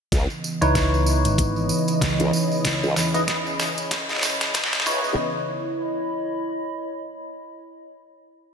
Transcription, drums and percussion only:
0.12 kick medium
0.12 snare soft
0.12 closed hi-hat medium
0.12 tambourine medium
0.30 tambourine soft
0.44 tambourine medium
0.62 closed hi-hat soft
0.62 tambourine soft
0.75 kick medium
0.75 snare soft
0.75 closed hi-hat medium
0.75 tambourine medium
0.94 tambourine soft
1.06 tambourine medium
1.25 closed hi-hat medium
1.25 tambourine soft
1.38 kick loud
1.38 closed hi-hat medium
1.38 tambourine soft
1.56 tambourine soft
1.69 tambourine loud
1.88 closed hi-hat medium
1.88 tambourine soft
2.02 kick loud
2.02 snare medium
2.02 closed hi-hat medium
2.02 tambourine soft
2.20 closed hi-hat soft
2.20 tambourine soft
2.33 tambourine loud
2.51 tambourine soft
2.64 kick loud
2.64 snare medium
2.64 closed hi-hat medium
2.64 tambourine medium
2.83 tambourine soft
2.96 snare medium
2.96 tambourine medium
3.14 closed hi-hat soft
3.14 tambourine soft
3.28 kick medium
3.28 snare medium
3.28 closed hi-hat medium
3.28 tambourine medium
3.46 tambourine soft
3.59 snare medium
3.59 tambourine loud
3.77 closed hi-hat medium
3.77 tambourine soft
3.91 kick loud
3.91 snare medium
3.91 closed hi-hat medium
3.91 tambourine medium
4.09 snare soft
4.09 tambourine soft
4.13 snare soft
4.16 snare medium
4.19 snare medium
4.19 tambourine loud
4.23 snare loud
4.41 snare medium
4.41 closed hi-hat medium
4.41 tambourine soft
4.54 kick loud
4.54 snare loud
4.54 closed hi-hat medium
4.54 tambourine medium
4.64 snare medium
4.73 snare medium
4.73 closed hi-hat soft
4.73 tambourine soft
4.80 snare medium
4.86 kick loud
4.86 tambourine medium
5.04 tambourine soft

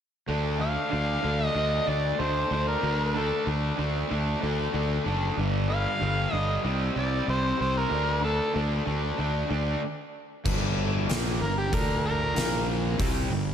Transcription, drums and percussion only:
10.45 kick loud
10.45 crash loud
11.10 snare loud
11.10 open hi-hat soft
11.73 kick loud
11.73 open hi-hat medium
12.36 snare loud
12.36 open hi-hat medium
12.99 kick loud
12.99 open hi-hat medium

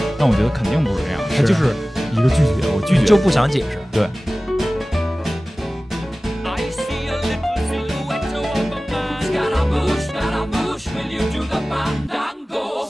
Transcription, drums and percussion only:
0.19 snare medium
0.31 brush sweep soft
0.31 kick soft
0.31 snare soft
0.64 kick soft
0.64 snare medium
0.64 hi-hat pedal medium
0.97 brush sweep medium
0.97 kick soft
0.97 snare soft
1.30 kick soft
1.30 snare medium
1.30 hi-hat pedal medium
1.51 snare soft
1.63 brush sweep soft
1.63 kick soft
1.63 snare soft
1.96 kick soft
1.96 snare medium
1.96 hi-hat pedal medium
2.29 brush sweep soft
2.29 kick soft
2.29 snare medium
2.62 kick soft
2.62 snare medium
2.62 hi-hat pedal medium
2.95 brush sweep soft
2.95 kick soft
2.95 snare medium
3.27 kick soft
3.27 snare medium
3.27 hi-hat pedal medium
3.48 snare soft
3.60 brush sweep medium
3.60 kick soft
3.60 snare medium
3.93 kick soft
3.93 snare medium
3.93 hi-hat pedal medium
4.14 snare soft
4.26 brush sweep soft
4.26 kick soft
4.26 snare soft
4.59 kick soft
4.59 snare medium
4.59 hi-hat pedal medium
4.80 snare soft
4.92 brush sweep medium
4.92 kick soft
4.92 snare medium
5.25 kick soft
5.25 snare medium
5.25 hi-hat pedal medium
5.46 snare soft
5.58 brush sweep soft
5.58 kick soft
5.58 snare soft
5.91 kick soft
5.91 snare medium
5.91 hi-hat pedal medium
6.12 snare soft
6.24 brush sweep medium
6.24 kick soft
6.24 snare medium
6.57 kick soft
6.57 snare medium
6.57 hi-hat pedal medium
6.78 snare soft
6.90 brush sweep soft
6.90 kick soft
6.90 snare soft
7.23 kick soft
7.23 snare medium
7.23 hi-hat pedal medium
7.56 brush sweep medium
7.56 kick soft
7.56 snare medium
7.89 kick soft
7.89 snare medium
7.89 hi-hat pedal medium
8.09 snare soft
8.22 brush sweep soft
8.22 kick soft
8.22 snare medium
8.43 snare medium
8.55 kick soft
8.55 snare medium
8.55 hi-hat pedal medium
8.88 brush sweep medium
8.88 kick soft
8.88 snare soft
9.21 kick soft
9.21 snare medium
9.21 hi-hat pedal medium
9.32 snare soft
9.43 snare medium
9.54 brush sweep soft
9.54 kick soft
9.54 snare medium
9.87 kick soft
9.87 snare medium
9.87 hi-hat pedal medium
10.20 brush sweep medium
10.20 kick soft
10.20 snare medium
10.53 kick soft
10.53 snare medium
10.53 hi-hat pedal medium
10.86 brush sweep medium
10.86 kick soft
10.86 snare medium
11.19 kick soft
11.19 snare medium
11.19 hi-hat pedal medium
11.40 snare soft
11.52 brush sweep medium
11.52 kick soft
11.52 snare soft
11.85 kick soft
11.85 snare medium
11.85 hi-hat pedal medium

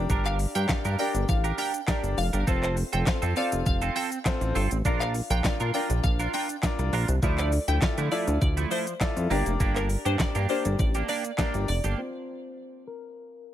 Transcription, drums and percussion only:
0.10 kick loud
0.10 shaker medium
0.25 clap medium
0.25 closed hi-hat medium
0.25 shaker medium
0.39 open hi-hat medium
0.39 shaker medium
0.55 closed hi-hat medium
0.55 shaker medium
0.69 kick loud
0.69 snare loud
0.69 clap loud
0.69 shaker medium
0.85 closed hi-hat medium
0.85 shaker medium
0.99 open hi-hat medium
0.99 shaker medium
1.15 closed hi-hat medium
1.15 shaker medium
1.29 kick loud
1.29 shaker medium
1.44 closed hi-hat medium
1.44 shaker medium
1.58 open hi-hat medium
1.58 shaker medium
1.74 closed hi-hat medium
1.74 shaker medium
1.88 kick loud
1.88 snare medium
1.88 clap loud
1.88 shaker medium
2.04 closed hi-hat medium
2.04 shaker medium
2.18 open hi-hat medium
2.18 shaker medium
2.33 closed hi-hat medium
2.33 shaker medium
2.47 kick loud
2.47 shaker medium
2.63 clap medium
2.63 closed hi-hat medium
2.63 shaker medium
2.77 open hi-hat medium
2.77 shaker medium
2.93 closed hi-hat medium
2.93 shaker medium
3.07 kick loud
3.07 snare loud
3.07 clap loud
3.07 shaker medium
3.22 closed hi-hat medium
3.22 shaker medium
3.36 open hi-hat medium
3.36 shaker medium
3.52 closed hi-hat medium
3.52 shaker medium
3.66 kick loud
3.66 shaker medium
3.82 closed hi-hat medium
3.82 shaker medium
3.96 open hi-hat medium
3.96 shaker medium
4.12 closed hi-hat medium
4.12 shaker medium
4.25 kick loud
4.25 snare medium
4.25 clap loud
4.25 shaker medium
4.41 closed hi-hat medium
4.41 shaker medium
4.55 open hi-hat medium
4.55 shaker medium
4.71 closed hi-hat medium
4.71 shaker medium
4.85 kick loud
4.85 shaker medium
5.01 clap medium
5.01 closed hi-hat medium
5.01 shaker medium
5.14 open hi-hat medium
5.14 shaker medium
5.30 closed hi-hat medium
5.30 shaker medium
5.44 kick loud
5.44 snare loud
5.44 clap loud
5.44 shaker medium
5.60 closed hi-hat medium
5.60 shaker medium
5.74 open hi-hat medium
5.74 shaker medium
5.90 closed hi-hat medium
5.90 shaker medium
6.04 kick loud
6.04 shaker medium
6.20 closed hi-hat medium
6.20 shaker medium
6.34 open hi-hat medium
6.34 shaker medium
6.49 closed hi-hat medium
6.49 shaker medium
6.63 kick loud
6.63 snare medium
6.63 clap loud
6.63 shaker medium
6.79 closed hi-hat medium
6.79 shaker medium
6.93 open hi-hat medium
6.93 shaker medium
7.08 closed hi-hat medium
7.08 shaker medium
7.23 kick loud
7.23 shaker medium
7.38 clap medium
7.38 closed hi-hat soft
7.38 shaker medium
7.52 open hi-hat medium
7.52 shaker medium
7.68 closed hi-hat medium
7.68 shaker medium
7.82 kick loud
7.82 snare loud
7.82 clap loud
7.82 shaker medium
7.98 closed hi-hat medium
7.98 shaker medium
8.12 open hi-hat medium
8.12 shaker medium
8.28 closed hi-hat medium
8.28 shaker medium
8.42 kick loud
8.42 shaker medium
8.57 closed hi-hat medium
8.57 shaker medium
8.71 open hi-hat medium
8.71 shaker medium
8.87 closed hi-hat medium
8.87 shaker medium
9.01 kick loud
9.01 snare medium
9.01 clap loud
9.01 shaker medium
9.17 closed hi-hat medium
9.17 shaker medium
9.31 open hi-hat medium
9.31 shaker medium
9.46 closed hi-hat medium
9.46 shaker medium
9.60 kick loud
9.60 shaker medium
9.76 clap medium
9.76 closed hi-hat medium
9.76 shaker medium
9.89 open hi-hat medium
9.89 shaker medium
10.06 closed hi-hat medium
10.06 shaker medium
10.19 kick loud
10.19 snare loud
10.19 clap loud
10.19 shaker medium
10.35 closed hi-hat medium
10.35 shaker medium
10.49 open hi-hat medium
10.49 shaker soft
10.65 closed hi-hat medium
10.65 shaker medium
10.79 kick loud
10.79 shaker medium
10.94 closed hi-hat medium
10.94 shaker medium
11.09 open hi-hat medium
11.09 shaker medium
11.24 closed hi-hat medium
11.24 shaker medium
11.38 kick loud
11.38 snare medium
11.38 clap loud
11.38 shaker medium
11.54 closed hi-hat medium
11.54 shaker medium
11.68 open hi-hat medium
11.68 shaker medium
11.84 closed hi-hat medium
11.84 shaker medium

